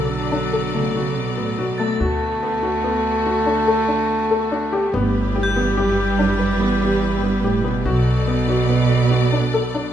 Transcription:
Already playing: B1 C#3 F#3 B3 A4 D5
0.11 D3
0.32 D4
0.53 A4
0.74 C#3 A3
0.95 C#3 F#4
1.17 B2
1.37 A2 B3
1.59 B2 F#4
1.78 A3 A6
2.00 D2 D3 A3 F#4
2.43 B3
2.63 F#4
2.84 B3
3.26 F#4
3.46 D4
3.67 A4
3.88 D4
4.31 A4
4.52 D4
4.73 G4
4.92 G1 D2 G3 B3 E4 G4 B4
5.36 G4
5.43 G6
5.56 E2 B3
5.75 F#2 G4
5.98 G2
6.18 F#2 D4
6.39 B4
6.59 E2 B3
6.81 E2 G4
7.22 G2 B3
7.41 A2 G4
7.61 B2 B3
7.85 B1 F#3 B3 F#4 A4 D5
8.27 B3
8.48 F#4
8.69 B3
9.11 F#4
9.32 D4
9.54 A4
9.74 D4

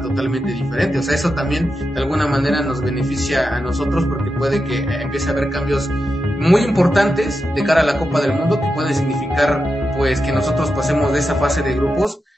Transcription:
Already playing: C#2 C#3 C#4 E4 G#4 G#5
0.10 G#2
0.26 B2
0.44 G#3
0.61 C#3
0.78 G#2
0.95 C#3
1.12 E2
1.29 C#2
1.46 C#2
1.63 C#2
1.80 C#2
1.97 C#2
2.14 G#2
2.31 B2
2.48 G#3
2.65 C#3
2.82 G#2
3.00 C#3
3.17 E2
3.34 C#2
3.51 C#2
3.68 C#2
3.85 C#2
4.02 C#2
4.19 G#2
4.36 B2
4.53 G#3
4.70 C#3
4.87 G#2
5.04 C#3
5.21 E2
5.38 C#2
5.55 C#2
5.72 C#2
5.89 C#2
6.06 C#2
6.23 G#2
6.41 B2
6.58 G#3
6.75 C#3
6.92 G#2
7.09 C#3
7.26 C#2
7.43 E2
7.60 G#3
7.77 C#2
7.94 C#2
8.11 C#3
8.28 C#2 G#2 E5
8.45 B2
8.62 G#2 G#5
8.79 C#3
8.96 G#2
9.13 C#3
9.30 E2 F#5
9.47 C#2
9.64 C#2 E5
9.81 C#2
9.99 C#2
10.16 C#2
10.32 G#2 D#5
10.50 B2
10.67 G#2
10.84 C#3
11.01 G#2 E5
11.18 C#3
11.35 E2
11.52 C#2 C#5
11.69 C#2 D#5
11.86 C#2

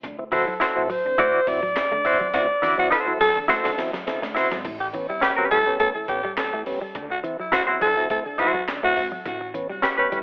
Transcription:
0.03 D2 D3, kick, closed hi-hat
0.19 C4 E4, muted clean electric guitar stroke
0.32 E3 F#3 C4 E4 F#4 A4 C5, kick, open hi-hat
0.48 F#3, muted upright bass stroke
0.60 E4 F#4 A4 C5, snare, clap, closed hi-hat
0.76 A1 F#3 C4 E4
0.90 F#3 C5, open hi-hat
1.05 C2 D3
1.18 A3 E4 F#4 D5, kick, closed hi-hat
1.34 muted clean electric guitar stroke, muted upright bass stroke
1.47 A1 F#3 C4 E4 D5, kick, open hi-hat
1.63 F#3
1.76 C4 E4, snare, clap, closed hi-hat
1.92 D3 A3
2.05 F#3 C4 E4 F#4 C5, muted clean electric guitar stroke, open hi-hat
2.21 C#2 F#3
2.33 D2 F#3 C4 E4 F#4 D5, kick, snare, closed hi-hat
2.49 muted clean electric guitar stroke
2.62 D3 E3 E4 F#4 D5, snare, open hi-hat
2.78 E2 F#3 C4 E4 F#4
2.90 E4 F#4 A4 C5, snare, closed hi-hat
3.06 C2 F#3 C4 E4
3.21 F#3 A4, snare, open hi-hat
3.36 E2 D3
3.48 A3 C4 E4 F#4 C5, kick, snare, closed hi-hat
3.64 D2 D3, muted clean electric guitar stroke, snare
3.77 E2 F#3 C4 E4, snare, open hi-hat
3.93 D2 F#3, snare
4.07 D3 C4 E4, snare, closed hi-hat
4.22 D2 D3 A3, snare
4.35 C4 E4 F#4 C5, muted clean electric guitar stroke, snare, open hi-hat
4.51 G#1 F#3, snare
4.65 A1 A2 E3, kick, closed hi-hat, crash
4.80 G4, muted clean electric guitar stroke
4.93 E3 B3 C#4, closed hi-hat
5.09 C2 G3 E4
5.21 C#4 G4 B4, snare, clap, closed hi-hat
5.36 G3 B3 C#4 G4 B4, muted upright bass stroke
5.51 C#2 A2 E3 G3 A4, kick, closed hi-hat
5.66 G3 B3 C#4
5.80 A3 B3 C#4 A4, kick, closed hi-hat
5.95 A2 E3, muted upright bass stroke, muted clean electric guitar stroke
6.08 A1 B3 C#4 G4, kick, closed hi-hat
6.25 G3
6.37 C2 B3 C#4 A4, snare, clap, closed hi-hat
6.53 A2 E3 A3
6.66 C#2 G3 B3 C#4, muted clean electric guitar stroke, open hi-hat
6.81 G3
6.95 D2 D3, kick, closed hi-hat
7.10 F#4, muted clean electric guitar stroke
7.23 E3 C4 E4, closed hi-hat
7.39 F#3 E4, muted upright bass stroke
7.52 E4 F#4 C5, snare, clap, closed hi-hat
7.67 F#3 C4 E4 F#4 C5, muted upright bass stroke
7.81 D2 D3 F#3 A4, kick, closed hi-hat
7.97 F#3 C4 E4
8.10 A3 C4 E4 A4, kick, closed hi-hat
8.26 D3, muted clean electric guitar stroke, muted upright bass stroke
8.38 C2 C4 E4 F#4 C5, kick, closed hi-hat
8.54 F#3
8.68 D2 D3, snare, clap, closed hi-hat
8.83 F#3 A3 C4 E4 F#4
8.96 G#1 C4 E4, muted clean electric guitar stroke, kick, open hi-hat
9.12 F#3
9.25 A1 A2 E3, kick, closed hi-hat
9.41 muted clean electric guitar stroke
9.54 E3 B3 C#4, closed hi-hat
9.70 C2 G3
9.82 C#4 G4 B4, snare, clap, closed hi-hat
9.98 G3 B3 C#4 G4 B4, muted upright bass stroke
10.12 C#2 A2 E3 G3, kick, closed hi-hat

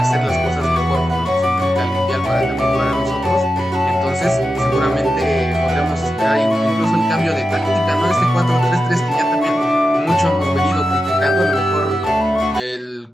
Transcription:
Already playing: B2 D#3 A5
0.00 A3
0.10 D#3 A3 F#4 F#5
0.27 E2 G2 E3 B3 F#4 G5
0.43 E3 B3 F#4 F#5
0.60 G2 E3 B3 F#4 D6
0.76 G2 E3 B3 F#4 C#6
0.93 G2 E3 B3 F#4 B5
1.10 E3 B3 F#4 B5
1.25 F#2 A2 F#3 C#4 F#4 C#6
1.42 C#4 F#4 D6
1.47 F#3
1.58 A2 F#3 C#4 C#6
1.62 F#4
1.76 A2 F#3 C#4 F#4 B5
1.92 A2 F#3 C#4 F#4
2.08 F#3 C#4 F#4 C#6
2.24 C#2 B2 E3 C#4 G4 G5
2.40 E3 C#4 G4 F#5
2.57 B2 E3 C#4 G4 D6
2.73 B2 E3 C#4 G4 C#6
2.90 B2 E3 C#4 G4 B5
3.05 E3 C#4 G4 B5
3.22 F#2 A2 F#3 C#4 F#4 A5
3.40 F#3 C#4 F#4 A5
3.56 A2 F#3 C#4 F#4 B5
3.72 A2 F#3 C#4 F#4 A5
3.89 A2 F#3 C#4 F#4
4.07 F#3 C#4 F#4 F#5
4.21 C#2 B2 E3 C#4 G4 G5
4.39 E3 C#4 G4 F#5
4.55 B2 E3 C#4 G4 D6
4.72 B2 E3 C#4 G4 C#6
4.88 B2 E3 C#4 G4
5.04 E3 C#4 G4 A5
5.19 E2 G2 E3 B3 F#4 G5
5.37 E3 B3 F#4
5.52 G2 E3 B3 F#4
5.68 G2 E3 B3 F#4
5.86 G2 E3 B3 F#4
6.02 E3 B3 F#4
6.18 A2 E3 C#4 E4 A5
6.35 B5
6.51 A2 E3 C#4 C#6
6.55 E4
6.65 C#4 E4 C#6
6.69 A2 E3
6.84 A5
7.01 E3 C#4 E4
7.14 G2 G3 G5
7.19 B3 E4
7.31 G5
7.49 G2 G3 B3 E4
7.63 B3 E4 B5
7.67 G2 G3
7.99 G3 B3 E4
8.11 B2 D6
8.16 B2 D3 B3 F#4
8.28 C#6
8.42 B5
8.47 B2 D3 B3 F#4
8.59 F#4 A5
8.64 B2 D3 B3
8.77 B5
8.92 F#4 B5
8.98 D3 B3
9.08 A2 D3 A5
9.13 A3 F#4
9.41 A2 C#6
9.46 D3 A3 F#4
9.57 F#4 D6
9.62 A2 D3 A3
9.94 D3 A3 F#4
10.07 F#2 A2 F#3 A5
10.12 C#4 F#4
10.25 B5
10.40 A2 F#3 C#4 C#6
10.45 F#4
10.55 C#4 F#4 C#6
10.60 A2 F#3
10.72 E6
10.90 F#3 C#4 F#4
11.03 G2 E6
11.08 G2 E3 B3 G4
11.21 G6
11.40 G2 E3 B3 G4
11.53 E3 B3 G4 E6
11.58 G2
11.88 E3 B3 G4
12.04 D2 A2 D3 A3 F#4 A5
12.21 B5
12.36 A2 C#6
12.40 D3 A3 F#4
12.54 A2 D3 A3 F#4 B5

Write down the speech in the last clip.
hacer las cosas mejor por lo que significa el mundial para también para nosotros. Entonces, seguramente podremos esperar incluso el cambio de táctica, ¿no? Este 4-3-3 que ya también mucho hemos venido criticando, a lo mejor el,